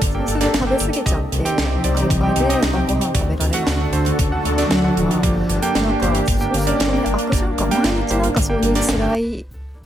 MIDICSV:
0, 0, Header, 1, 5, 480
1, 0, Start_track
1, 0, Key_signature, -2, "minor"
1, 0, Tempo, 521739
1, 975, Time_signature, 4, 2, 24, 8
1, 8418, End_track
2, 0, Start_track
2, 0, Title_t, "Electric grand piano"
2, 0, Program_c, 0, 2
2, 135, Note_on_c, 0, 58, 69
2, 135, Note_on_c, 0, 67, 66
2, 135, Note_on_c, 0, 79, 78
2, 346, Note_off_c, 0, 58, 0
2, 346, Note_off_c, 0, 67, 0
2, 346, Note_off_c, 0, 79, 0
2, 375, Note_on_c, 0, 58, 90
2, 375, Note_on_c, 0, 67, 86
2, 375, Note_on_c, 0, 74, 98
2, 536, Note_off_c, 0, 74, 0
2, 537, Note_off_c, 0, 58, 0
2, 537, Note_off_c, 0, 67, 0
2, 615, Note_on_c, 0, 58, 78
2, 615, Note_on_c, 0, 67, 71
2, 615, Note_on_c, 0, 79, 83
2, 776, Note_off_c, 0, 58, 0
2, 776, Note_off_c, 0, 79, 0
2, 777, Note_off_c, 0, 67, 0
2, 975, Note_on_c, 0, 60, 66
2, 975, Note_on_c, 0, 67, 66
2, 975, Note_on_c, 0, 75, 79
2, 1076, Note_off_c, 0, 60, 0
2, 1076, Note_off_c, 0, 67, 0
2, 1076, Note_off_c, 0, 75, 0
2, 1335, Note_on_c, 0, 60, 92
2, 1335, Note_on_c, 0, 67, 86
2, 1336, Note_on_c, 0, 79, 107
2, 1666, Note_off_c, 0, 60, 0
2, 1666, Note_off_c, 0, 67, 0
2, 1666, Note_off_c, 0, 79, 0
2, 1694, Note_on_c, 0, 67, 70
2, 1694, Note_on_c, 0, 74, 85
2, 1695, Note_on_c, 0, 60, 75
2, 1856, Note_off_c, 0, 60, 0
2, 1856, Note_off_c, 0, 67, 0
2, 1856, Note_off_c, 0, 74, 0
2, 2054, Note_on_c, 0, 60, 72
2, 2054, Note_on_c, 0, 79, 83
2, 2055, Note_on_c, 0, 67, 67
2, 2266, Note_off_c, 0, 60, 0
2, 2266, Note_off_c, 0, 67, 0
2, 2266, Note_off_c, 0, 79, 0
2, 2295, Note_on_c, 0, 75, 101
2, 2296, Note_on_c, 0, 60, 87
2, 2296, Note_on_c, 0, 67, 86
2, 2457, Note_off_c, 0, 60, 0
2, 2457, Note_off_c, 0, 67, 0
2, 2457, Note_off_c, 0, 75, 0
2, 2535, Note_on_c, 0, 60, 74
2, 2535, Note_on_c, 0, 67, 70
2, 2535, Note_on_c, 0, 79, 84
2, 2697, Note_off_c, 0, 60, 0
2, 2697, Note_off_c, 0, 67, 0
2, 2697, Note_off_c, 0, 79, 0
2, 2895, Note_on_c, 0, 57, 70
2, 2895, Note_on_c, 0, 74, 78
2, 2896, Note_on_c, 0, 66, 64
2, 2996, Note_off_c, 0, 57, 0
2, 2996, Note_off_c, 0, 66, 0
2, 2996, Note_off_c, 0, 74, 0
2, 3256, Note_on_c, 0, 57, 94
2, 3256, Note_on_c, 0, 66, 89
2, 3256, Note_on_c, 0, 78, 100
2, 3586, Note_off_c, 0, 66, 0
2, 3587, Note_off_c, 0, 57, 0
2, 3587, Note_off_c, 0, 78, 0
2, 3615, Note_on_c, 0, 57, 77
2, 3615, Note_on_c, 0, 66, 71
2, 3615, Note_on_c, 0, 72, 86
2, 3777, Note_off_c, 0, 57, 0
2, 3777, Note_off_c, 0, 66, 0
2, 3777, Note_off_c, 0, 72, 0
2, 3975, Note_on_c, 0, 57, 72
2, 3975, Note_on_c, 0, 66, 67
2, 3975, Note_on_c, 0, 78, 81
2, 4186, Note_off_c, 0, 57, 0
2, 4186, Note_off_c, 0, 66, 0
2, 4186, Note_off_c, 0, 78, 0
2, 4215, Note_on_c, 0, 57, 88
2, 4215, Note_on_c, 0, 66, 81
2, 4215, Note_on_c, 0, 74, 105
2, 4376, Note_off_c, 0, 66, 0
2, 4377, Note_off_c, 0, 57, 0
2, 4377, Note_off_c, 0, 74, 0
2, 4455, Note_on_c, 0, 57, 73
2, 4455, Note_on_c, 0, 66, 72
2, 4455, Note_on_c, 0, 78, 83
2, 4616, Note_off_c, 0, 57, 0
2, 4616, Note_off_c, 0, 66, 0
2, 4616, Note_off_c, 0, 78, 0
2, 4815, Note_on_c, 0, 58, 68
2, 4815, Note_on_c, 0, 67, 65
2, 4815, Note_on_c, 0, 74, 75
2, 4916, Note_off_c, 0, 58, 0
2, 4916, Note_off_c, 0, 67, 0
2, 4916, Note_off_c, 0, 74, 0
2, 5174, Note_on_c, 0, 58, 94
2, 5175, Note_on_c, 0, 67, 84
2, 5175, Note_on_c, 0, 79, 106
2, 5506, Note_off_c, 0, 58, 0
2, 5506, Note_off_c, 0, 67, 0
2, 5506, Note_off_c, 0, 79, 0
2, 5535, Note_on_c, 0, 58, 80
2, 5535, Note_on_c, 0, 67, 75
2, 5535, Note_on_c, 0, 72, 83
2, 5697, Note_off_c, 0, 58, 0
2, 5697, Note_off_c, 0, 67, 0
2, 5697, Note_off_c, 0, 72, 0
2, 5895, Note_on_c, 0, 58, 73
2, 5895, Note_on_c, 0, 67, 68
2, 5895, Note_on_c, 0, 79, 84
2, 6106, Note_off_c, 0, 58, 0
2, 6106, Note_off_c, 0, 67, 0
2, 6106, Note_off_c, 0, 79, 0
2, 6134, Note_on_c, 0, 58, 92
2, 6134, Note_on_c, 0, 67, 83
2, 6134, Note_on_c, 0, 74, 96
2, 6296, Note_off_c, 0, 58, 0
2, 6296, Note_off_c, 0, 67, 0
2, 6296, Note_off_c, 0, 74, 0
2, 6374, Note_on_c, 0, 58, 80
2, 6375, Note_on_c, 0, 67, 69
2, 6375, Note_on_c, 0, 79, 87
2, 6536, Note_off_c, 0, 58, 0
2, 6536, Note_off_c, 0, 67, 0
2, 6536, Note_off_c, 0, 79, 0
2, 6735, Note_on_c, 0, 58, 70
2, 6735, Note_on_c, 0, 67, 64
2, 6735, Note_on_c, 0, 74, 77
2, 6836, Note_off_c, 0, 58, 0
2, 6836, Note_off_c, 0, 67, 0
2, 6836, Note_off_c, 0, 74, 0
2, 7095, Note_on_c, 0, 58, 95
2, 7095, Note_on_c, 0, 79, 109
2, 7096, Note_on_c, 0, 67, 87
2, 7426, Note_off_c, 0, 58, 0
2, 7426, Note_off_c, 0, 67, 0
2, 7426, Note_off_c, 0, 79, 0
2, 7455, Note_on_c, 0, 58, 75
2, 7455, Note_on_c, 0, 67, 73
2, 7455, Note_on_c, 0, 72, 87
2, 7617, Note_off_c, 0, 58, 0
2, 7617, Note_off_c, 0, 67, 0
2, 7617, Note_off_c, 0, 72, 0
2, 7815, Note_on_c, 0, 58, 75
2, 7815, Note_on_c, 0, 67, 66
2, 7815, Note_on_c, 0, 79, 81
2, 8026, Note_off_c, 0, 58, 0
2, 8026, Note_off_c, 0, 67, 0
2, 8026, Note_off_c, 0, 79, 0
2, 8054, Note_on_c, 0, 58, 89
2, 8054, Note_on_c, 0, 67, 85
2, 8054, Note_on_c, 0, 74, 100
2, 8216, Note_off_c, 0, 58, 0
2, 8216, Note_off_c, 0, 67, 0
2, 8216, Note_off_c, 0, 74, 0
2, 8295, Note_on_c, 0, 58, 76
2, 8295, Note_on_c, 0, 67, 74
2, 8295, Note_on_c, 0, 79, 86
2, 8418, Note_off_c, 0, 58, 0
2, 8418, Note_off_c, 0, 67, 0
2, 8418, Note_off_c, 0, 79, 0
2, 8418, End_track
3, 0, Start_track
3, 0, Title_t, "Analog synth pad"
3, 0, Program_c, 1, 89
3, 0, Note_on_c, 1, 58, 77
3, 0, Note_on_c, 1, 62, 71
3, 0, Note_on_c, 1, 69, 88
3, 938, Note_off_c, 1, 58, 0
3, 938, Note_off_c, 1, 62, 0
3, 955, Note_off_c, 1, 69, 0
3, 972, Note_on_c, 1, 63, 75
3, 973, Note_on_c, 1, 48, 78
3, 973, Note_on_c, 1, 67, 92
3, 974, Note_on_c, 1, 60, 72
3, 2874, Note_off_c, 1, 63, 0
3, 2875, Note_off_c, 1, 48, 0
3, 2875, Note_off_c, 1, 60, 0
3, 2875, Note_off_c, 1, 67, 0
3, 2894, Note_on_c, 1, 50, 77
3, 2894, Note_on_c, 1, 62, 73
3, 2894, Note_on_c, 1, 66, 71
3, 2895, Note_on_c, 1, 69, 90
3, 4795, Note_off_c, 1, 50, 0
3, 4795, Note_off_c, 1, 66, 0
3, 4796, Note_off_c, 1, 69, 0
3, 4815, Note_on_c, 1, 58, 78
3, 4815, Note_on_c, 1, 67, 89
3, 6716, Note_off_c, 1, 67, 0
3, 8418, Note_off_c, 1, 58, 0
3, 8418, Note_off_c, 1, 62, 0
3, 8418, End_track
4, 0, Start_track
4, 0, Title_t, "Detuned saw bass"
4, 0, Program_c, 2, 39
4, 14, Note_on_c, 2, 31, 85
4, 185, Note_off_c, 2, 31, 0
4, 256, Note_on_c, 2, 31, 87
4, 426, Note_off_c, 2, 31, 0
4, 496, Note_on_c, 2, 31, 103
4, 666, Note_off_c, 2, 31, 0
4, 735, Note_on_c, 2, 31, 82
4, 820, Note_off_c, 2, 31, 0
4, 975, Note_on_c, 2, 36, 97
4, 1145, Note_off_c, 2, 36, 0
4, 1214, Note_on_c, 2, 36, 91
4, 1300, Note_off_c, 2, 36, 0
4, 1455, Note_on_c, 2, 36, 99
4, 1626, Note_off_c, 2, 36, 0
4, 1696, Note_on_c, 2, 36, 99
4, 1866, Note_off_c, 2, 36, 0
4, 1935, Note_on_c, 2, 36, 89
4, 2106, Note_off_c, 2, 36, 0
4, 2175, Note_on_c, 2, 36, 87
4, 2345, Note_off_c, 2, 36, 0
4, 2414, Note_on_c, 2, 36, 102
4, 2585, Note_off_c, 2, 36, 0
4, 2655, Note_on_c, 2, 36, 79
4, 2740, Note_off_c, 2, 36, 0
4, 2894, Note_on_c, 2, 38, 98
4, 3065, Note_off_c, 2, 38, 0
4, 3134, Note_on_c, 2, 38, 93
4, 3220, Note_off_c, 2, 38, 0
4, 3374, Note_on_c, 2, 38, 93
4, 3545, Note_off_c, 2, 38, 0
4, 3614, Note_on_c, 2, 38, 100
4, 3785, Note_off_c, 2, 38, 0
4, 3854, Note_on_c, 2, 38, 87
4, 4025, Note_off_c, 2, 38, 0
4, 4094, Note_on_c, 2, 38, 90
4, 4265, Note_off_c, 2, 38, 0
4, 4333, Note_on_c, 2, 38, 83
4, 4505, Note_off_c, 2, 38, 0
4, 4574, Note_on_c, 2, 26, 88
4, 4660, Note_off_c, 2, 26, 0
4, 4814, Note_on_c, 2, 31, 96
4, 4985, Note_off_c, 2, 31, 0
4, 5054, Note_on_c, 2, 31, 93
4, 5140, Note_off_c, 2, 31, 0
4, 5294, Note_on_c, 2, 31, 101
4, 5465, Note_off_c, 2, 31, 0
4, 5534, Note_on_c, 2, 31, 101
4, 5705, Note_off_c, 2, 31, 0
4, 5775, Note_on_c, 2, 31, 86
4, 5946, Note_off_c, 2, 31, 0
4, 6013, Note_on_c, 2, 31, 86
4, 6185, Note_off_c, 2, 31, 0
4, 6253, Note_on_c, 2, 31, 96
4, 6425, Note_off_c, 2, 31, 0
4, 6493, Note_on_c, 2, 31, 84
4, 6579, Note_off_c, 2, 31, 0
4, 6734, Note_on_c, 2, 31, 100
4, 6905, Note_off_c, 2, 31, 0
4, 6974, Note_on_c, 2, 31, 90
4, 7060, Note_off_c, 2, 31, 0
4, 7215, Note_on_c, 2, 31, 97
4, 7385, Note_off_c, 2, 31, 0
4, 7455, Note_on_c, 2, 31, 104
4, 7626, Note_off_c, 2, 31, 0
4, 7695, Note_on_c, 2, 31, 86
4, 7866, Note_off_c, 2, 31, 0
4, 7935, Note_on_c, 2, 31, 84
4, 8105, Note_off_c, 2, 31, 0
4, 8175, Note_on_c, 2, 31, 104
4, 8346, Note_off_c, 2, 31, 0
4, 8418, End_track
5, 0, Start_track
5, 0, Title_t, "Drums"
5, 14, Note_on_c, 9, 36, 115
5, 14, Note_on_c, 9, 42, 104
5, 106, Note_off_c, 9, 36, 0
5, 106, Note_off_c, 9, 42, 0
5, 257, Note_on_c, 9, 42, 70
5, 349, Note_off_c, 9, 42, 0
5, 375, Note_on_c, 9, 42, 84
5, 380, Note_on_c, 9, 38, 34
5, 467, Note_off_c, 9, 42, 0
5, 472, Note_off_c, 9, 38, 0
5, 495, Note_on_c, 9, 42, 109
5, 500, Note_on_c, 9, 38, 113
5, 587, Note_off_c, 9, 42, 0
5, 592, Note_off_c, 9, 38, 0
5, 737, Note_on_c, 9, 42, 81
5, 829, Note_off_c, 9, 42, 0
5, 858, Note_on_c, 9, 42, 81
5, 950, Note_off_c, 9, 42, 0
5, 974, Note_on_c, 9, 36, 116
5, 980, Note_on_c, 9, 42, 95
5, 1066, Note_off_c, 9, 36, 0
5, 1072, Note_off_c, 9, 42, 0
5, 1217, Note_on_c, 9, 42, 71
5, 1309, Note_off_c, 9, 42, 0
5, 1340, Note_on_c, 9, 42, 79
5, 1432, Note_off_c, 9, 42, 0
5, 1454, Note_on_c, 9, 38, 113
5, 1457, Note_on_c, 9, 42, 89
5, 1546, Note_off_c, 9, 38, 0
5, 1549, Note_off_c, 9, 42, 0
5, 1692, Note_on_c, 9, 42, 83
5, 1784, Note_off_c, 9, 42, 0
5, 1811, Note_on_c, 9, 42, 75
5, 1903, Note_off_c, 9, 42, 0
5, 1934, Note_on_c, 9, 36, 119
5, 1937, Note_on_c, 9, 42, 89
5, 2026, Note_off_c, 9, 36, 0
5, 2029, Note_off_c, 9, 42, 0
5, 2170, Note_on_c, 9, 42, 83
5, 2262, Note_off_c, 9, 42, 0
5, 2300, Note_on_c, 9, 42, 84
5, 2392, Note_off_c, 9, 42, 0
5, 2415, Note_on_c, 9, 42, 92
5, 2416, Note_on_c, 9, 38, 114
5, 2507, Note_off_c, 9, 42, 0
5, 2508, Note_off_c, 9, 38, 0
5, 2656, Note_on_c, 9, 42, 76
5, 2748, Note_off_c, 9, 42, 0
5, 2771, Note_on_c, 9, 42, 79
5, 2863, Note_off_c, 9, 42, 0
5, 2894, Note_on_c, 9, 36, 117
5, 2894, Note_on_c, 9, 42, 100
5, 2986, Note_off_c, 9, 36, 0
5, 2986, Note_off_c, 9, 42, 0
5, 3132, Note_on_c, 9, 42, 67
5, 3224, Note_off_c, 9, 42, 0
5, 3245, Note_on_c, 9, 42, 80
5, 3337, Note_off_c, 9, 42, 0
5, 3374, Note_on_c, 9, 38, 122
5, 3378, Note_on_c, 9, 42, 87
5, 3466, Note_off_c, 9, 38, 0
5, 3470, Note_off_c, 9, 42, 0
5, 3612, Note_on_c, 9, 42, 71
5, 3704, Note_off_c, 9, 42, 0
5, 3736, Note_on_c, 9, 42, 70
5, 3828, Note_off_c, 9, 42, 0
5, 3854, Note_on_c, 9, 36, 121
5, 3854, Note_on_c, 9, 42, 98
5, 3946, Note_off_c, 9, 36, 0
5, 3946, Note_off_c, 9, 42, 0
5, 4097, Note_on_c, 9, 42, 77
5, 4189, Note_off_c, 9, 42, 0
5, 4210, Note_on_c, 9, 38, 33
5, 4214, Note_on_c, 9, 42, 79
5, 4302, Note_off_c, 9, 38, 0
5, 4306, Note_off_c, 9, 42, 0
5, 4329, Note_on_c, 9, 42, 86
5, 4332, Note_on_c, 9, 38, 127
5, 4421, Note_off_c, 9, 42, 0
5, 4424, Note_off_c, 9, 38, 0
5, 4574, Note_on_c, 9, 42, 68
5, 4666, Note_off_c, 9, 42, 0
5, 4700, Note_on_c, 9, 42, 76
5, 4792, Note_off_c, 9, 42, 0
5, 4814, Note_on_c, 9, 36, 116
5, 4815, Note_on_c, 9, 42, 88
5, 4906, Note_off_c, 9, 36, 0
5, 4907, Note_off_c, 9, 42, 0
5, 5055, Note_on_c, 9, 42, 68
5, 5147, Note_off_c, 9, 42, 0
5, 5174, Note_on_c, 9, 42, 68
5, 5266, Note_off_c, 9, 42, 0
5, 5292, Note_on_c, 9, 38, 107
5, 5293, Note_on_c, 9, 42, 93
5, 5384, Note_off_c, 9, 38, 0
5, 5385, Note_off_c, 9, 42, 0
5, 5542, Note_on_c, 9, 42, 77
5, 5634, Note_off_c, 9, 42, 0
5, 5654, Note_on_c, 9, 42, 72
5, 5746, Note_off_c, 9, 42, 0
5, 5775, Note_on_c, 9, 36, 117
5, 5775, Note_on_c, 9, 42, 93
5, 5867, Note_off_c, 9, 36, 0
5, 5867, Note_off_c, 9, 42, 0
5, 6017, Note_on_c, 9, 42, 69
5, 6109, Note_off_c, 9, 42, 0
5, 6135, Note_on_c, 9, 42, 76
5, 6227, Note_off_c, 9, 42, 0
5, 6256, Note_on_c, 9, 42, 91
5, 6264, Note_on_c, 9, 38, 111
5, 6348, Note_off_c, 9, 42, 0
5, 6356, Note_off_c, 9, 38, 0
5, 6493, Note_on_c, 9, 42, 72
5, 6585, Note_off_c, 9, 42, 0
5, 6610, Note_on_c, 9, 42, 78
5, 6702, Note_off_c, 9, 42, 0
5, 6735, Note_on_c, 9, 36, 112
5, 6744, Note_on_c, 9, 42, 90
5, 6827, Note_off_c, 9, 36, 0
5, 6836, Note_off_c, 9, 42, 0
5, 6973, Note_on_c, 9, 42, 64
5, 7065, Note_off_c, 9, 42, 0
5, 7096, Note_on_c, 9, 42, 71
5, 7188, Note_off_c, 9, 42, 0
5, 7214, Note_on_c, 9, 42, 95
5, 7215, Note_on_c, 9, 38, 108
5, 7306, Note_off_c, 9, 42, 0
5, 7307, Note_off_c, 9, 38, 0
5, 7458, Note_on_c, 9, 42, 66
5, 7550, Note_off_c, 9, 42, 0
5, 7576, Note_on_c, 9, 42, 63
5, 7668, Note_off_c, 9, 42, 0
5, 7695, Note_on_c, 9, 36, 112
5, 7698, Note_on_c, 9, 42, 89
5, 7787, Note_off_c, 9, 36, 0
5, 7790, Note_off_c, 9, 42, 0
5, 7935, Note_on_c, 9, 42, 74
5, 8027, Note_off_c, 9, 42, 0
5, 8052, Note_on_c, 9, 42, 73
5, 8055, Note_on_c, 9, 38, 36
5, 8144, Note_off_c, 9, 42, 0
5, 8147, Note_off_c, 9, 38, 0
5, 8176, Note_on_c, 9, 38, 114
5, 8177, Note_on_c, 9, 42, 88
5, 8268, Note_off_c, 9, 38, 0
5, 8269, Note_off_c, 9, 42, 0
5, 8418, End_track
0, 0, End_of_file